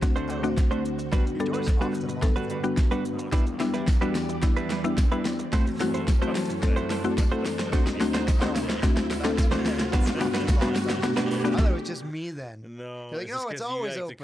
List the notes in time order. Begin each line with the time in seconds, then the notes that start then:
Already playing: D2 D3 F#4 C5, riser
0.02 A3 C4 D4 F#4, muted clean electric guitar stroke, kick, snare, closed hi-hat, shaker
0.16 A3 D4 F#4 C5, shaker
0.30 A3 D4 F#4 C5, closed hi-hat, shaker
0.43 A3 C4 D4 F#4, shaker
0.57 muted clean electric guitar stroke, kick, snare, closed hi-hat, shaker
0.71 A3 C4 D4 F#4 C5, shaker
0.85 muted clean electric guitar stroke, closed hi-hat, shaker
0.98 muted clean electric guitar stroke, shaker
1.12 G2 G3 B3 D4 F#4 B4, kick, snare, closed hi-hat, shaker
1.26 muted clean electric guitar stroke, shaker
1.40 G3 B3 D4 A4, muted clean electric guitar stroke, closed hi-hat, shaker
1.53 G3 D4 F#4 B4, shaker
1.67 muted clean electric guitar stroke, kick, snare, closed hi-hat, shaker
1.81 G3 B3 D4 F#4 B4, shaker
1.95 muted clean electric guitar stroke, closed hi-hat, shaker
2.09 muted clean electric guitar stroke, shaker
2.22 G3 B3 D4 A4, muted clean electric guitar stroke, kick, snare, closed hi-hat, shaker
2.36 G3 D4 F#4 B4, shaker
2.50 G3 D4 F#4 B4, closed hi-hat, shaker
2.63 G3 B3 D4 F#4, muted clean electric guitar stroke, shaker
2.77 muted clean electric guitar stroke, kick, snare, closed hi-hat, shaker
2.91 G3 B3 D4 F#4 B4, shaker
3.05 closed hi-hat, shaker
3.19 muted clean electric guitar stroke, shaker
3.32 E2 E3 G3 B3 D4 E4 G4 B4 D5, kick, snare, closed hi-hat, tambourine, shaker
3.46 muted clean electric guitar stroke, shaker
3.60 G3 B3 D4 E4, muted clean electric guitar stroke, snare, closed hi-hat, tambourine, shaker
3.74 G3 D4 E4 B4, shaker
3.88 kick, snare, closed hi-hat, tambourine, shaker
4.01 G3 B3 D4 E4 F#4 B4, shaker
4.15 muted clean electric guitar stroke, snare, closed hi-hat, tambourine, shaker
4.29 muted clean electric guitar stroke, shaker
4.43 G3 B3 D4 E4, muted clean electric guitar stroke, kick, snare, closed hi-hat, tambourine, shaker
4.56 G3 D4 E4 B4, shaker
4.70 G3 D4 E4 B4, snare, closed hi-hat, tambourine, shaker
4.84 G3 B3 D4 E4, shaker
4.98 muted clean electric guitar stroke, kick, snare, closed hi-hat, tambourine, shaker
5.12 G3 B3 D4 E4 B4, shaker
5.25 muted clean electric guitar stroke, snare, closed hi-hat, tambourine, shaker
5.39 muted clean electric guitar stroke, shaker
5.53 F#2 A3 C4 E4 F#4 A4 C5, kick, snare, closed hi-hat, tambourine, shaker
5.67 muted clean electric guitar stroke, shaker
5.80 A3 C4 E4 F#4, muted clean electric guitar stroke, snare, open hi-hat, tambourine, shaker
5.94 A3 E4 F#4 C5, shaker
6.08 muted clean electric guitar stroke, kick, snare, closed hi-hat, tambourine, shaker
6.22 A3 C4 E4 F#4 C5, shaker
6.35 snare, open hi-hat, tambourine, shaker
6.49 muted clean electric guitar stroke, shaker
6.63 A3 C4 E4 A4, muted clean electric guitar stroke, kick, snare, closed hi-hat, tambourine, shaker
6.76 A3 E4 F#4 C5, shaker
6.90 A3 E4 F#4 C5, snare, open hi-hat, shaker
7.04 A3 C4 E4 F#4, muted clean electric guitar stroke, shaker
7.18 muted clean electric guitar stroke, kick, snare, closed hi-hat, tambourine, shaker
7.31 A3 C4 E4 F#4 A4 C5, shaker
7.45 muted clean electric guitar stroke, snare, open hi-hat, tambourine, shaker
7.59 muted clean electric guitar stroke, snare, shaker
7.72 D2 D3 A3 C4 D4 F#4 C5, kick, snare, closed hi-hat, tambourine, shaker
7.86 muted clean electric guitar stroke, snare, shaker
8.00 A3 C4 D4 F#4, muted clean electric guitar stroke, snare, open hi-hat, tambourine, shaker
8.14 A3 D4 F#4 C5, snare, shaker
8.28 muted clean electric guitar stroke, kick, snare, closed hi-hat, tambourine, shaker
8.41 A3 C4 D4 F#4 C5, snare, shaker
8.55 snare, open hi-hat, tambourine, shaker
8.69 muted clean electric guitar stroke, snare, shaker
8.83 A3 C4 D4 F#4, muted clean electric guitar stroke, kick, snare, closed hi-hat, tambourine, shaker
8.97 muted clean electric guitar stroke, snare, shaker
9.11 snare, open hi-hat, tambourine, shaker
9.24 A3 C4 D4 A4, muted clean electric guitar stroke, snare, shaker
9.38 muted clean electric guitar stroke, kick, snare, closed hi-hat, tambourine, shaker
9.51 A3 C4 D4 F#4 C5, snare, shaker
9.66 snare, open hi-hat, tambourine, shaker
9.79 muted clean electric guitar stroke, snare, shaker
9.93 G2 G3 B3 D4 F#4 B4, kick, snare, closed hi-hat, tambourine, shaker
10.07 snare, shaker
10.20 G3 B3 D4 F#4, muted clean electric guitar stroke, snare, open hi-hat, tambourine, shaker
10.34 B3 D4 F#4 B4, snare, shaker
10.48 muted clean electric guitar stroke, kick, snare, closed hi-hat, tambourine, shaker
10.61 G3 B3 D4 F#4 B4, snare, shaker
10.75 muted clean electric guitar stroke, snare, open hi-hat, tambourine, shaker
10.89 muted clean electric guitar stroke, snare, shaker
11.03 B2 A3 B3 D4 F#4, muted clean electric guitar stroke, snare, closed hi-hat, tambourine, shaker
11.17 A3 D4 F#4 B4, snare, shaker
11.30 A3 D4 F#4 B4, open hi-hat, tambourine, shaker
11.44 A3 B3 D4 F#4, muted clean electric guitar stroke, shaker
11.59 kick, snare